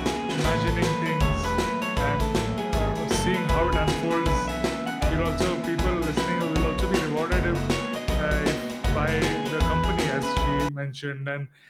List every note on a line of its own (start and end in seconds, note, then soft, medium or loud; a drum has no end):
0.00 0.10 B1 medium
0.05 0.28 E2 medium
0.05 0.26 E2 medium
0.05 0.29 B2 medium
0.05 0.27 C#3 medium
0.05 0.29 E3 medium
0.05 0.28 G#3 medium
0.05 0.28 B3 medium
0.05 0.27 E4 medium
0.05 0.30 G#4 loud
0.05 0.19 B4 medium
0.05 0.20 E5 medium
0.05 0.20 G#5 medium
0.05 snare medium
0.05 closed hi-hat medium
0.28 0.42 E2 medium
0.28 0.42 C#3 medium
0.28 0.42 E3 soft
0.28 0.44 G#3 medium
0.28 0.44 B3 soft
0.28 0.43 E4 medium
0.28 0.38 B4 medium
0.28 0.44 B4 medium
0.28 0.38 E5 medium
0.28 0.38 G#5 medium
0.28 muted upright bass stroke medium
0.28 snare medium
0.39 0.66 A2 medium
0.39 snare medium
0.44 0.87 A1 medium
0.44 0.64 A2 medium
0.44 0.67 E3 medium
0.44 0.65 E3 loud
0.44 0.67 A3 medium
0.44 0.67 C#4 medium
0.44 0.65 E4 medium
0.44 0.68 B4 loud
0.44 0.58 C#5 loud
0.44 0.58 E5 medium
0.44 0.58 A5 loud
0.44 kick loud
0.44 closed hi-hat medium
0.44 splash medium
0.67 0.81 A2 medium
0.67 0.81 E3 medium
0.67 0.82 A3 soft
0.67 0.82 C#4 soft
0.67 0.82 E4 medium
0.67 0.83 A4 medium
0.67 0.76 C#5 medium
0.67 0.76 E5 medium
0.67 0.76 A5 medium
0.67 kick medium
0.67 closed hi-hat medium
0.82 1.03 A2 medium
0.82 1.05 A2 medium
0.82 1.05 E3 medium
0.82 1.03 F#3 loud
0.82 1.06 A3 medium
0.82 1.06 C#4 medium
0.82 1.05 E4 medium
0.82 1.05 B4 medium
0.82 0.96 C#5 medium
0.82 0.96 E5 medium
0.82 0.96 A5 medium
0.82 snare loud
0.82 closed hi-hat medium
1.05 1.19 A2 medium
1.05 1.19 F#3 medium
1.05 1.20 A3 soft
1.05 1.21 C#4 soft
1.05 1.21 E4 medium
1.05 1.21 B4 medium
1.05 1.14 C#5 medium
1.05 1.14 E5 medium
1.05 1.14 A5 medium
1.05 muted upright bass stroke medium
1.05 closed hi-hat medium
1.20 1.63 E1 medium
1.20 1.41 A2 medium
1.20 1.43 E3 medium
1.20 1.41 G3 medium
1.20 1.44 C#4 medium
1.20 1.42 E4 medium
1.20 1.34 C#5 medium
1.20 1.42 C#5 medium
1.20 1.34 E5 medium
1.20 1.34 A5 loud
1.20 kick loud
1.20 closed hi-hat medium
1.43 1.57 A2 medium
1.43 1.57 G3 medium
1.43 1.58 A3 soft
1.43 1.58 C#4 soft
1.43 1.58 E4 medium
1.43 1.79 B4 loud
1.43 1.53 C#5 medium
1.43 1.52 E5 medium
1.43 1.53 A5 medium
1.43 closed hi-hat medium
1.58 1.79 A2 medium
1.58 1.81 A2 medium
1.58 1.82 E3 medium
1.58 1.79 F#3 medium
1.58 1.82 A3 medium
1.58 1.82 C#4 medium
1.58 1.80 E4 medium
1.58 1.72 C#5 medium
1.58 1.72 E5 medium
1.58 1.72 B5 medium
1.58 snare loud
1.58 closed hi-hat medium
1.81 1.95 A2 medium
1.81 1.95 F#3 medium
1.81 1.97 A3 soft
1.81 1.97 C#4 soft
1.81 1.97 E4 medium
1.81 1.90 C#5 medium
1.81 1.96 C#5 loud
1.81 1.90 E5 medium
1.81 1.90 A5 medium
1.81 muted upright bass stroke medium
1.81 closed hi-hat medium
1.96 2.13 A1 medium
1.96 2.17 A2 medium
1.96 2.20 A2 medium
1.96 2.17 E3 loud
1.96 2.20 E3 medium
1.96 2.20 A3 medium
1.96 2.19 C#4 medium
1.96 2.18 E4 medium
1.96 2.19 B4 medium
1.96 2.10 C#5 loud
1.96 2.10 E5 medium
1.96 2.10 A5 loud
1.96 kick loud
1.96 closed hi-hat medium
2.19 2.33 A2 medium
2.19 2.33 E3 medium
2.19 2.33 A3 soft
2.19 2.34 C#4 medium
2.19 2.34 E4 medium
2.19 2.57 A4 medium
2.19 2.29 C#5 medium
2.19 2.29 E5 medium
2.19 2.29 A5 medium
2.19 kick medium
2.19 snare soft
2.19 closed hi-hat medium
2.34 2.54 A1 medium
2.34 2.57 A2 medium
2.34 2.55 A2 medium
2.34 2.58 E3 medium
2.34 2.56 F#3 medium
2.34 2.58 A3 medium
2.34 2.57 C#4 medium
2.34 2.56 E4 medium
2.34 2.49 C#5 medium
2.34 2.49 E5 medium
2.34 2.49 A5 medium
2.34 snare loud
2.34 closed hi-hat medium
2.57 2.71 A2 medium
2.57 2.72 F#3 medium
2.57 2.71 A3 soft
2.57 2.72 C#4 soft
2.57 2.72 E4 soft
2.57 3.11 G#4 medium
2.57 2.67 C#5 medium
2.57 2.67 E5 medium
2.57 2.67 F#5 medium
2.57 muted upright bass stroke medium
2.57 closed hi-hat medium
2.71 2.92 G#1 medium
2.71 2.94 A2 medium
2.71 2.95 E3 medium
2.71 2.94 G3 medium
2.71 2.96 A3 medium
2.71 2.95 C#4 medium
2.71 2.94 E4 medium
2.71 2.87 C#5 loud
2.71 2.87 E5 medium
2.71 2.87 A5 loud
2.71 kick loud
2.71 closed hi-hat medium
2.95 3.10 A2 medium
2.95 3.10 G3 medium
2.95 3.11 A3 soft
2.95 3.11 C#4 soft
2.95 3.11 E4 soft
2.95 3.05 C#5 medium
2.95 3.05 E5 medium
2.95 3.05 A5 medium
2.95 closed hi-hat medium
3.11 3.31 F#1 medium
3.11 3.34 A2 medium
3.11 3.32 A2 medium
3.11 3.34 E3 medium
3.11 3.32 F#3 medium
3.11 3.34 A3 medium
3.11 3.33 C#4 medium
3.11 3.32 E4 medium
3.11 3.34 A4 loud
3.11 3.25 C#5 medium
3.11 3.25 E5 medium
3.11 3.25 A5 medium
3.11 snare loud
3.11 closed hi-hat medium
3.33 3.48 A2 medium
3.33 3.48 F#3 medium
3.33 3.49 A3 soft
3.33 3.49 C#4 medium
3.33 3.49 E4 medium
3.33 3.47 B4 loud
3.33 3.43 C#5 medium
3.33 3.43 E5 medium
3.33 3.43 A5 medium
3.33 closed hi-hat medium
3.48 3.92 E1 medium
3.48 3.72 E2 medium
3.48 3.70 E2 medium
3.48 3.72 B2 medium
3.48 3.71 B2 medium
3.48 3.72 E3 medium
3.48 3.72 G#3 medium
3.48 3.71 B3 medium
3.48 3.70 E4 medium
3.48 3.73 B4 medium
3.48 3.63 B4 loud
3.48 3.63 E5 medium
3.48 3.63 G#5 loud
3.48 kick loud
3.48 closed hi-hat medium
3.71 3.86 E2 medium
3.71 3.86 B2 medium
3.71 3.86 E3 soft
3.71 3.86 G#3 soft
3.71 3.86 B3 soft
3.71 3.86 E4 medium
3.71 4.10 G#4 medium
3.71 3.82 B4 medium
3.71 3.82 E5 medium
3.71 3.82 G#5 medium
3.71 kick medium
3.71 closed hi-hat medium
3.86 4.10 E2 medium
3.86 4.08 E2 medium
3.86 4.10 B2 medium
3.86 4.09 C#3 medium
3.86 4.10 E3 medium
3.86 4.10 G#3 medium
3.86 4.10 B3 medium
3.86 4.09 E4 medium
3.86 4.02 B4 medium
3.86 4.02 E5 medium
3.86 4.01 G#5 medium
3.86 snare loud
3.86 closed hi-hat medium
4.10 4.24 E2 medium
4.10 4.25 C#3 medium
4.10 4.24 E3 soft
4.10 4.25 G#3 soft
4.10 4.25 B3 soft
4.10 4.25 E4 soft
4.10 4.25 B4 medium
4.10 4.20 B4 medium
4.10 4.20 E5 medium
4.10 4.20 G#5 medium
4.10 muted upright bass stroke medium
4.10 snare soft
4.10 closed hi-hat medium
4.25 4.69 B1 medium
4.25 4.47 E2 medium
4.25 4.47 D3 medium
4.25 4.48 E3 medium
4.25 4.48 G#3 medium
4.25 4.48 B3 medium
4.25 4.47 E4 medium
4.25 4.40 B4 loud
4.25 4.47 B4 medium
4.25 4.40 E5 loud
4.25 4.40 G#5 loud
4.25 kick loud
4.25 closed hi-hat medium
4.48 4.62 E2 medium
4.48 4.63 D3 medium
4.48 4.62 E3 soft
4.48 4.62 G#3 soft
4.48 4.63 B3 medium
4.48 4.63 E4 medium
4.48 4.58 B4 medium
4.48 4.86 E5 loud
4.48 4.58 E5 medium
4.48 4.58 G#5 medium
4.48 closed hi-hat medium
4.63 4.86 E2 medium
4.63 4.85 E2 medium
4.63 4.87 B2 medium
4.63 4.85 C#3 medium
4.63 4.86 E3 medium
4.63 4.85 G#3 medium
4.63 4.85 B3 medium
4.63 4.84 E4 medium
4.63 4.78 B4 medium
4.63 4.78 E5 medium
4.63 4.78 G#5 medium
4.63 snare loud
4.63 closed hi-hat medium
4.85 5.01 E2 medium
4.85 5.01 C#3 medium
4.85 5.01 E3 soft
4.85 5.01 G#3 medium
4.85 5.02 B3 medium
4.85 5.01 E4 medium
4.85 4.96 B4 medium
4.85 4.96 E5 medium
4.85 5.01 F#5 loud
4.85 4.96 G#5 medium
4.85 muted upright bass stroke medium
4.85 closed hi-hat medium
5.02 5.45 E1 medium
5.02 5.25 E2 medium
5.02 5.23 E2 loud
5.02 5.25 B2 medium
5.02 5.23 B2 loud
5.02 5.25 E3 medium
5.02 5.25 G#3 medium
5.02 5.24 B3 medium
5.02 5.23 E4 medium
5.02 5.16 B4 loud
5.02 5.16 E5 medium
5.02 6.13 E5 loud
5.02 5.16 G#5 loud
5.02 kick loud
5.02 closed hi-hat medium
5.24 5.39 E2 medium
5.24 5.39 B2 medium
5.24 5.39 E3 soft
5.24 5.39 G#3 medium
5.24 5.40 B3 medium
5.24 5.40 E4 medium
5.24 5.34 B4 medium
5.24 5.34 E5 medium
5.24 5.34 G#5 medium
5.24 closed hi-hat medium
5.40 5.63 E2 medium
5.40 5.61 E2 medium
5.40 5.63 B2 medium
5.40 5.61 C#3 medium
5.40 5.63 E3 medium
5.40 5.64 G#3 medium
5.40 5.63 B3 medium
5.40 5.62 E4 medium
5.40 5.54 B4 medium
5.40 5.54 E5 medium
5.40 5.54 G#5 medium
5.40 snare loud
5.40 closed hi-hat medium
5.63 5.77 E2 medium
5.63 5.77 C#3 medium
5.63 5.77 E3 soft
5.63 5.78 G#3 soft
5.63 5.79 B3 soft
5.63 5.79 E4 soft
5.63 5.72 B4 medium
5.63 5.72 E5 medium
5.63 5.72 G#5 medium
5.63 muted upright bass stroke medium
5.63 closed hi-hat medium
5.78 6.22 B1 medium
5.78 6.00 E2 medium
5.78 6.00 D3 medium
5.78 6.02 E3 medium
5.78 6.02 G#3 medium
5.78 6.02 B3 medium
5.78 6.01 E4 medium
5.78 5.92 B4 loud
5.78 5.92 E5 loud
5.78 5.92 G#5 loud
5.78 kick loud
5.78 closed hi-hat medium
6.02 6.16 E2 medium
6.02 6.16 D3 medium
6.02 6.17 E3 soft
6.02 6.17 G#3 medium
6.02 6.17 B3 medium
6.02 6.17 E4 medium
6.02 6.11 B4 medium
6.02 6.11 E5 medium
6.02 6.11 G#5 loud
6.02 snare soft
6.02 closed hi-hat medium
6.17 6.38 E2 medium
6.17 6.40 E2 medium
6.17 6.40 B2 medium
6.17 6.38 C#3 loud
6.17 6.41 E3 medium
6.17 6.41 G#3 medium
6.17 6.41 B3 medium
6.17 6.39 E4 medium
6.17 6.40 B4 loud
6.17 6.31 B4 medium
6.17 6.31 E5 medium
6.17 6.31 F#5 medium
6.17 snare loud
6.17 closed hi-hat medium
6.40 6.54 E2 medium
6.40 6.54 C#3 medium
6.40 6.56 E3 soft
6.40 6.56 G#3 soft
6.40 6.55 B3 soft
6.40 6.55 E4 medium
6.40 6.50 B4 medium
6.40 6.54 C#5 medium
6.40 6.50 E5 medium
6.40 6.50 G#5 medium
6.40 muted upright bass stroke medium
6.40 closed hi-hat medium
6.55 6.98 B1 medium
6.55 6.76 B2 medium
6.55 6.78 B2 medium
6.55 6.76 F#3 loud
6.55 6.79 F#3 medium
6.55 6.79 B3 medium
6.55 6.79 D#4 medium
6.55 6.77 F#4 medium
6.55 6.69 B4 loud
6.55 6.79 C#5 medium
6.55 6.69 D#5 medium
6.55 6.69 F#5 loud
6.55 kick loud
6.55 closed hi-hat medium
6.78 6.92 B2 medium
6.78 6.92 F#3 medium
6.78 6.93 B3 soft
6.78 6.93 D#4 medium
6.78 6.94 F#4 medium
6.78 6.94 B4 medium
6.78 6.88 B4 medium
6.78 6.88 D#5 medium
6.78 6.88 F#5 medium
6.78 kick medium
6.78 closed hi-hat medium
6.93 7.14 B2 medium
6.93 7.17 B2 medium
6.93 7.17 F#3 medium
6.93 7.14 G#3 loud
6.93 7.17 B3 medium
6.93 7.16 D#4 medium
6.93 7.15 F#4 loud
6.93 7.07 B4 medium
6.93 7.00 C#5 medium
6.93 7.07 D#5 medium
6.93 7.07 F#5 medium
6.93 snare loud
6.93 closed hi-hat medium
7.16 7.30 B2 medium
7.16 7.30 G#3 medium
7.16 7.31 B3 soft
7.16 7.31 D#4 soft
7.16 7.32 F#4 medium
7.16 7.26 B4 medium
7.16 7.26 D#5 medium
7.16 7.26 F#5 medium
7.16 muted upright bass stroke medium
7.16 snare soft
7.16 closed hi-hat medium
7.31 7.75 F#1 medium
7.31 7.52 B2 medium
7.31 7.54 F#3 medium
7.31 7.52 A3 medium
7.31 7.55 B3 medium
7.31 7.55 D#4 medium
7.31 7.54 F#4 medium
7.31 7.45 B4 loud
7.31 7.45 D#5 loud
7.31 7.46 F#5 loud
7.31 kick loud
7.31 closed hi-hat medium
7.54 7.68 B2 medium
7.54 7.68 A3 medium
7.54 7.70 B3 soft
7.54 7.70 D#4 soft
7.54 7.70 F#4 medium
7.54 7.64 B4 medium
7.54 7.64 D#5 medium
7.54 7.64 F#5 loud
7.54 closed hi-hat medium
7.69 7.90 B2 medium
7.69 7.93 B2 medium
7.69 7.93 F#3 medium
7.69 7.90 G#3 medium
7.69 7.93 B3 medium
7.69 7.92 D#4 medium
7.69 7.91 F#4 medium
7.69 7.84 B4 medium
7.69 7.94 C#5 loud
7.69 7.84 D#5 medium
7.69 7.84 F#5 medium
7.69 snare loud
7.69 closed hi-hat medium
7.92 8.06 B2 medium
7.92 8.06 G#3 medium
7.92 8.08 B3 soft
7.92 8.08 D#4 soft
7.92 8.08 F#4 medium
7.92 8.02 B4 medium
7.92 8.02 D#5 medium
7.92 8.08 D#5 loud
7.92 8.02 F#5 medium
7.92 muted upright bass stroke medium
7.92 closed hi-hat medium
8.08 8.51 B1 medium
8.08 8.28 B2 medium
8.08 8.31 B2 medium
8.08 8.29 F#3 loud
8.08 8.31 F#3 medium
8.08 8.32 B3 medium
8.08 8.31 D#4 medium
8.08 8.30 F#4 medium
8.08 8.22 B4 loud
8.08 8.22 D#5 medium
8.08 8.34 D#5 loud
8.08 8.22 F#5 loud
8.08 kick loud
8.08 closed hi-hat medium
8.30 8.44 B2 medium
8.30 8.44 F#3 medium
8.30 8.45 B3 soft
8.30 8.46 D#4 medium
8.30 8.46 F#4 medium
8.30 8.41 B4 medium
8.30 8.47 C#5 medium
8.30 8.40 D#5 medium
8.30 8.41 F#5 medium
8.30 kick medium
8.30 closed hi-hat medium
8.45 8.69 B2 medium
8.45 8.66 B2 medium
8.45 8.69 F#3 medium
8.45 8.67 G#3 medium
8.45 8.69 B3 medium
8.45 8.69 D#4 medium
8.45 8.67 F#4 medium
8.45 8.60 B4 medium
8.45 8.60 D#5 medium
8.45 8.68 D#5 medium
8.45 8.60 F#5 medium
8.45 snare loud
8.45 closed hi-hat medium
8.69 8.82 B2 medium
8.69 8.83 G#3 medium
8.69 8.84 B3 soft
8.69 8.84 D#4 soft
8.69 8.84 F#4 medium
8.69 8.79 B4 medium
8.69 8.79 D#5 medium
8.69 8.79 F#5 medium
8.69 muted upright bass stroke medium
8.69 closed hi-hat medium
8.83 9.27 F#1 medium
8.83 9.05 B2 medium
8.83 9.07 F#3 medium
8.83 9.05 A3 medium
8.83 9.08 B3 medium
8.83 9.07 D#4 medium
8.83 9.06 F#4 medium
8.83 8.98 B4 loud
8.83 8.98 D#5 loud
8.83 8.98 F#5 loud
8.83 kick loud
8.83 closed hi-hat medium
9.07 9.20 B2 medium
9.07 9.21 A3 medium
9.07 9.21 B3 medium
9.07 9.21 D#4 medium
9.07 9.22 F#4 medium
9.07 9.16 B4 loud
9.07 9.16 D#5 medium
9.07 9.16 F#5 loud
9.07 snare soft
9.07 closed hi-hat medium
9.21 9.45 B2 medium
9.21 9.43 B2 medium
9.21 9.45 F#3 medium
9.21 9.43 G#3 medium
9.21 9.46 B3 medium
9.21 9.45 D#4 medium
9.21 9.44 F#4 medium
9.21 9.46 G#4 loud
9.21 9.36 B4 medium
9.21 9.36 D#5 medium
9.21 9.36 F#5 medium
9.21 snare loud
9.21 closed hi-hat medium
9.45 9.59 B2 medium
9.45 9.59 G#3 medium
9.45 9.60 B3 soft
9.45 9.60 D#4 medium
9.45 9.60 F#4 soft
9.45 9.54 B4 medium
9.45 9.60 B4 loud
9.45 9.54 D#5 medium
9.45 9.54 F#5 medium
9.45 muted upright bass stroke medium
9.45 snare soft
9.45 closed hi-hat medium
9.59 9.81 E2 medium
9.59 9.83 E2 medium
9.59 10.03 E2 medium
9.59 9.81 B2 medium
9.59 9.83 B2 medium
9.59 9.84 E3 medium
9.59 9.83 G#3 medium
9.59 9.82 B3 medium
9.59 9.82 G#4 medium
9.59 9.74 B4 medium
9.59 9.85 B4 loud
9.59 9.74 E5 medium
9.59 9.74 G#5 loud
9.59 kick loud
9.59 closed hi-hat medium
9.82 9.97 E2 medium
9.82 9.97 B2 medium
9.82 9.98 E3 soft
9.82 9.98 G#3 medium
9.82 9.98 B3 soft
9.82 9.98 G#4 medium
9.82 10.23 G#4 medium
9.82 9.92 B4 medium
9.82 9.92 E5 medium
9.82 9.92 G#5 medium
9.82 kick medium
9.82 closed hi-hat medium
9.98 10.19 E2 medium
9.98 10.22 E2 medium
9.98 10.22 B2 medium
9.98 10.19 C#3 medium
9.98 10.21 E3 medium
9.98 10.21 G#3 medium
9.98 10.20 B3 medium
9.98 10.19 G#4 medium
9.98 10.12 B4 medium
9.98 10.12 E5 medium
9.98 10.12 G#5 medium
9.98 snare loud
9.98 closed hi-hat medium
10.21 10.35 E2 medium
10.21 10.35 C#3 medium
10.21 10.35 E3 soft
10.21 10.36 G#3 soft
10.21 10.37 B3 soft
10.21 10.36 G#4 medium
10.21 10.31 B4 medium
10.21 10.38 B4 medium
10.21 10.31 E5 medium
10.21 10.31 G#5 medium
10.21 muted upright bass stroke medium
10.21 closed hi-hat medium
10.36 10.69 B1 medium
10.36 10.57 E2 medium
10.36 10.57 D3 medium
10.36 10.59 E3 medium
10.36 10.59 G#3 medium
10.36 10.59 B3 medium
10.36 10.58 G#4 medium
10.36 10.50 B4 loud
10.36 10.69 B4 medium
10.36 10.50 E5 medium
10.36 10.51 G#5 loud
10.36 kick loud
10.36 closed hi-hat medium
10.59 10.69 E2 medium
10.59 10.69 D3 medium
10.59 10.69 E3 soft
10.59 10.69 G#3 medium
10.59 10.69 B3 medium
10.59 10.69 G#4 medium
10.59 10.69 B4 medium
10.59 10.69 E5 medium
10.59 10.69 G#5 medium
10.59 snare soft
10.59 closed hi-hat medium